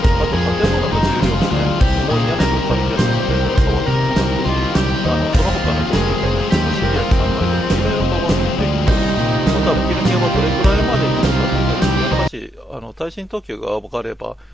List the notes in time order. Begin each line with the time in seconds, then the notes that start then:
Already playing: G#4 C5 F5 C6
0.04 F1 F3 G#3 C4 F4 A#4, kick, closed hi-hat
0.33 F2 F3 G#3 C4 G#4
0.37 F4
0.63 F1 F3 G#3 C4 F4 C5, snare
0.78 G#3 C4 F4
0.92 F1 F3 G#3 C4 D#4 F4 D#5
1.03 snare
1.07 G#3 C4 F4
1.22 F1 F4, snare
1.37 G#3 C4 F4
1.42 snare
1.51 D2 F3 G#3 C4 F4 D5
1.66 G#3 C4 F4
1.80 C2 C3 D#3 G3 C4 G4 C5 D#5 A#5, kick, crash
2.10 A#2 D#3 G3 C4 G4 G#4
2.39 C2 C3 D#3 G3 C4 G4 A#4, snare, closed hi-hat
2.54 G3 C4 G4
2.69 C2 D#3 G3 C4 G4 C5
2.83 G3 C4 G4
2.98 A#2 C5, snare, closed hi-hat
3.13 G3 C4 G4
3.28 C2 D#3 G3 C4 G4 A#4
3.42 G3 C4 G4
3.56 C2 C3 D#3 G3 C4 A#4 C5, kick, closed hi-hat
3.60 G4
3.86 C3 D#3 G3 C4 A#4
3.90 G4
4.16 C2 C3 D#3 G3 C4 G4 C5, snare, closed hi-hat
4.31 G3 C4 G4
4.45 C2 D#3 G3 C4 F4 D#5
4.49 G4
4.60 G3 C4 G4
4.75 C2 G4, snare, closed hi-hat
4.90 G3 C4 G4
5.04 D#2 D#3 G3 C4 D#4 G4 C5
5.20 G3 C4 G4
5.33 F1 F3 G#3 F4 C5 F5 C6, kick, crash
5.37 C4 F4
5.64 D#2 F3 G#3 C4 F4
5.93 F1 F3 G#3 C4 F4 G#4 A#4, snare, closed hi-hat
6.09 G#3 C4 F4
6.23 F1 F3 G#3 C4 F4 C5
6.37 G#3 C4 F4
6.51 D#2 G4, snare, closed hi-hat
6.67 G#3 C4 F4
6.81 F1 F3 G#3 C4 F4 A#4
6.96 G#3 C4 F4
7.11 F1 F3 G#3 C4 F4 A#4, kick, closed hi-hat
7.40 F2 F3 G#3 C4 F4
7.69 F1 F3 G#3 C4 F4 C5, snare, closed hi-hat
7.84 G#3 C4 F4
7.99 F1 F3 G#3 C4 F4 D#5
8.14 G#3 C4 F4
8.29 F1, snare, closed hi-hat
8.43 G#3 C4 F4
8.57 D2 F3 G#3 C4 F4 D5
8.72 G#3 C4 F4
8.87 C2 C3 D#3 G3 C4 D#4 G4 C5 D#5 A#5, kick, crash
9.16 A#2 D#3 G3 C4 G4
9.45 C2 C3 D#3 G3 C4 G4 A#4, snare, closed hi-hat
9.60 G3 C4 G4
9.75 C2 D#3 G3 C4 G4 C5, muted overdriven electric guitar stroke
9.90 G3 C4 G4
10.05 A#2 F4, snare, closed hi-hat
10.19 G3 C4 G4
10.34 C2 D#3 G3 C4 G4 A#4
10.49 G3 C4 G4
10.64 C2 C3 D#3 G3 C4 D#4 G4 A#4, kick, closed hi-hat
10.93 C3 D#3 G3 C4 G4
11.23 C2 C3 D#3 G3 C4 F4 G4 C5, snare, closed hi-hat
11.38 G3 C4 G4
11.52 C2 D#3 G3 C4 G4 D#5, muted overdriven electric guitar stroke
11.68 G3 C4 G4
11.82 C2 G4, snare, closed hi-hat
11.97 G3 C4 G4
12.11 C2 D#3 G3 C4 D#4 G4 C5